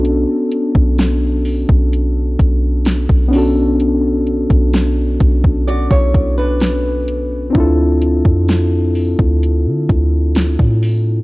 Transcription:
Already playing: B1 B3 C#4 D4 F#4 A4
0.05 closed hi-hat
0.52 closed hi-hat
0.75 B1, kick
0.98 snare, closed hi-hat
1.45 open hi-hat
1.69 B1, kick
1.93 closed hi-hat
2.39 B1, kick, closed hi-hat
2.85 snare, closed hi-hat
3.09 B1, kick
3.28 B3 C#4
3.33 D4 F#4, open hi-hat
3.38 A4
3.80 closed hi-hat
4.27 closed hi-hat
4.50 B1, kick, closed hi-hat
4.74 snare, closed hi-hat
5.20 B1, kick, closed hi-hat
5.44 kick
5.67 F#4 D5, closed hi-hat
5.91 B1 E4 C#5, kick
6.14 kick, closed hi-hat
6.38 D4 B4
6.60 snare, closed hi-hat
7.08 closed hi-hat
7.50 C4 D4
7.55 D2 E4 F4, kick, closed hi-hat
7.60 A4
8.02 closed hi-hat
8.25 F2, kick
8.48 snare, closed hi-hat
8.95 open hi-hat
9.19 D2, kick
9.43 closed hi-hat
9.66 D3
9.89 D2, kick, closed hi-hat
10.35 snare, closed hi-hat
10.59 A2, kick
10.83 open hi-hat

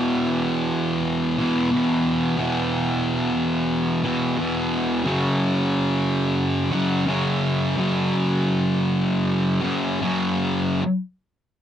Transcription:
Already playing: E2 B2 E3
1.38 E2 B2 E3
1.72 E2 B2 E3
2.37 E2 B2 E3
4.03 E2 B2 E3
4.37 E2 B2 E3
5.04 F#2 C#3 F#3
6.72 F#2 C#3 F#3
7.07 F#2 C#3 F#3
7.77 F#2 C#3 F#3
9.61 F#2 C#3 F#3
10.00 F#2 C#3 F#3

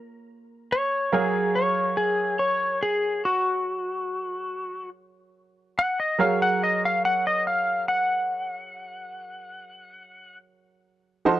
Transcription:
Already playing: A#3 F4 G#4 C#5 C6
0.72 C#5
1.12 F#3 G#4 A#4 C#5 F5
1.55 C#5
1.97 G#4
2.39 C#5
2.83 G#4
3.25 F#4
5.79 F#5
6.00 D#5
6.19 F#3 F#4 G#4 A#4 C#5 F5
6.42 F#5
6.64 D#5
6.85 F5
7.05 F#5
7.27 D#5
7.47 F5
7.88 F#5
11.25 F3 D#4 F#4 A4 C5

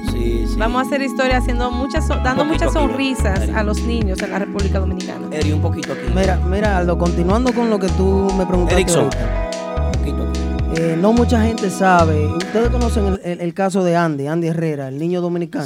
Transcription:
Already playing: A3 G#5 C#6
0.03 G#3 B3
0.07 F#1 A3 C#4 E4
0.12 G#4
1.31 G#1
1.72 C#2
1.96 C#2
2.13 G#4 E5
2.37 E4 C#5
2.54 G#1 B4
2.78 C#4 A4
3.19 D2
3.32 F#3 B3
3.36 C#2 D#4 E4 B4 F#5 D#6, kick, closed hi-hat
3.41 G#4
3.77 closed hi-hat
4.01 kick
4.18 finger snap, closed hi-hat
4.59 D#2, closed hi-hat
5.00 closed hi-hat
5.41 F#2, closed hi-hat
5.83 finger snap, closed hi-hat
6.07 B1
6.23 D2, closed hi-hat
6.61 F#3 B3
6.65 C#2 E4 D#5, kick, closed hi-hat
6.70 G#4
7.06 closed hi-hat
7.30 kick
7.47 finger snap, closed hi-hat
7.88 D#2 G#5, closed hi-hat
8.13 A#5
8.29 G#1 G#5, closed hi-hat
8.54 G#1 F#5
8.70 D#4 B4, kick, closed hi-hat
8.94 E4 C#5 E5
9.11 F#1 F#4 D#5, finger snap, closed hi-hat
9.35 D#4 B4 E5
9.52 closed hi-hat
9.77 D2
9.89 F#3 B3
9.94 C#2 D#4 E4, kick, closed hi-hat
9.98 G#4
10.35 closed hi-hat
10.59 kick
10.75 finger snap, closed hi-hat
11.17 E2, closed hi-hat
11.58 closed hi-hat
11.99 F#2, closed hi-hat
12.40 finger snap, closed hi-hat
12.65 B1
12.81 D2, closed hi-hat

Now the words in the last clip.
Sí, sí. Vamos a hacer historia haciendo muchas, dando muchas sonrisas a los niños en la República Dominicana. Eri, un poquito aquí. Mira, Eri. mira, Aldo, continuando con lo que tú me preguntaste Erickson. ahorita. Un poquito aquí. Eh, no mucha gente sabe. Ustedes conocen el, el- el caso de Andy, Andy Herrera, el niño dominicano.